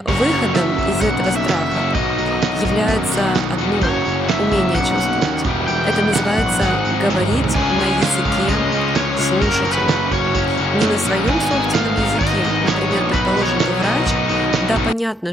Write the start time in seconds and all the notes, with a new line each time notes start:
0.08 F#1 F#2 C#3 F#3 A#3 C#4 F#4 C#5, kick, crash
0.32 F#1, closed hi-hat
0.55 F#1 E5, snare, closed hi-hat, tambourine
0.78 F#1, kick, closed hi-hat
1.01 B1 F#5, kick, closed hi-hat
1.25 F#2 C#3 F#3 A#3 C#4 F#4, closed hi-hat
1.36 E5
1.48 F#1 F#2 C#3 F#3 A#3 C#4 F#4 E5, snare, closed hi-hat, tambourine
1.72 F#1 A#3 C#4 F#4, closed hi-hat
1.94 B1 B2 D#3 F#3 B3 D#4 F#4 D#5, kick, closed hi-hat
2.18 B1, closed hi-hat
2.42 B1, snare, closed hi-hat, tambourine
2.65 B1, kick, closed hi-hat
2.88 F#2, kick, closed hi-hat
3.10 B1 B2 F#3 B3 D#4 F#4, closed hi-hat
3.33 B1 B2 F#3 B3 D#4 F#4, snare, closed hi-hat, tambourine
3.58 E1 D#3 B3 D#4 F#4, closed hi-hat
3.79 F#1 F#2 C#3 F#3 A#3 C#4 F#4, kick, closed hi-hat
3.84 C#5
4.05 F#1, closed hi-hat
4.28 F#1 E5, snare, closed hi-hat, tambourine
4.52 F#1, kick, closed hi-hat
4.75 B1 F#5, kick, closed hi-hat
4.98 F#2 C#3 F#3 A#3 C#4 F#4, closed hi-hat
5.21 D#2 F#2 C#3 F#3 A#3 C#4 F#4, snare, closed hi-hat, tambourine
5.44 E1 E2 B2 E3 G3 B3 E4 G4, kick, closed hi-hat
5.67 E1 G5, closed hi-hat
5.92 E1, closed hi-hat
6.14 E1 F#5, snare, closed hi-hat, tambourine
6.38 A#1, kick, closed hi-hat
6.61 G#1 G#2 D#3 G#3 C4 D#4 G#4, kick, closed hi-hat
6.85 G#1, closed hi-hat
7.08 G#1, snare
7.20 high tom
7.32 C2, mid tom
7.44 floor tom
7.55 C#2 C#3 F3 G#3 C#4 F4 G#5, kick, crash
7.78 C#2 C#3 F3 G#3 C#4 F4, closed hi-hat
8.02 C#2 C#3 F3 G#3 C#4 F4 F5, snare, closed hi-hat, tambourine
8.25 C#2 C#3 F3 G#3 C#4 F4, kick, closed hi-hat
8.48 C#2 C#3 F3 G#3 C#4 F4 D#5, kick, closed hi-hat
8.72 C#2 C#3 F3 G#3 C#4 F4, closed hi-hat
8.95 C#2 C#3 F3 G#3 C#4 F4 C#5, snare, closed hi-hat, tambourine
9.18 C#2 C#3 F3 G#3 C#4 F4, closed hi-hat
9.42 F#1 F#2 C#3 F#3 A#3 C#4 F#4 A#4, kick, closed hi-hat
9.65 F#1 F#2 C#3 F#3 A#3 C#4 F#4, closed hi-hat
9.73 B4
9.88 F#1 F#2 C#3 F#3 A#3 C#4 F#4, snare, closed hi-hat, tambourine
10.11 F#1 F#2 C#3 F#3 A#3 C#4 F#4 C#5, kick, closed hi-hat
10.35 F#1 F#2 C#3 F#3 A#3 C#4, kick, closed hi-hat
10.39 F#4
10.58 F#1 F#2 C#3 F#3 A#3 C#4, closed hi-hat
10.62 F#4
10.81 F#1 F#2 C#3 F#3 A#3 C#4, snare, closed hi-hat, tambourine
10.85 F#4
11.04 A#1 F#2 C#3 F#3 A#3 C#4 F#4, closed hi-hat
11.28 G#1 G#2 D#3 G#3 B3 D#4 G#4 G#5, kick, crash
11.51 G#1 G#2 D#3 G#3 B3 D#4 G#4, closed hi-hat
11.74 G#1 G#2 D#3 G#3 B3 D#4 G#4 F5, snare, closed hi-hat, tambourine
11.97 G#1 G#2 D#3 G#3 B3 D#4 G#4, kick, closed hi-hat
12.19 G#1 G#2 D#3 G#3 B3 D#4 D#5, kick, closed hi-hat
12.23 G#4
12.44 G#1 G#2 D#3 G#3 B3 D#4 G#4, closed hi-hat
12.67 G#1 G#2 D#3 G#3 B3 D#4 G#4 C#5, snare, closed hi-hat, tambourine
12.90 A#1 G#2 D#3 G#3 B3 D#4 G#4, closed hi-hat
13.12 B1 B2 D#3 F#3 B3 D#4 F#4 B4, kick, closed hi-hat
13.17 B4
13.36 B1 B2 D#3 F#3 B3 D#4 F#4 B4, closed hi-hat
13.43 C#5
13.59 B1 B2 D#3 F#3 B3 D#4 F#4 B4, snare, closed hi-hat, tambourine
13.83 B1 B2 D#3 F#3 B3 D#4 F#4 B4 D#5, closed hi-hat
14.06 B1 B2 D#3 F#3 B3 D#4 F#4 B4, kick, closed hi-hat
14.29 B1 B2 D#3 F#3 B3 D#4 F#4 B4, closed hi-hat
14.53 B1 B2 D#3 F#3 B3 D#4 F#4 B4, snare, closed hi-hat, tambourine
14.66 snare
14.76 B1 B2 D#3 F#3 B3 D#4 F#4 B4, kick, closed hi-hat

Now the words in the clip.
выходом из этого страха является одно— умение чувствовать. Это называется говорить на языке слушателя. Не на своем собственном языке. Например, предположим, вы врач. Да, понятно,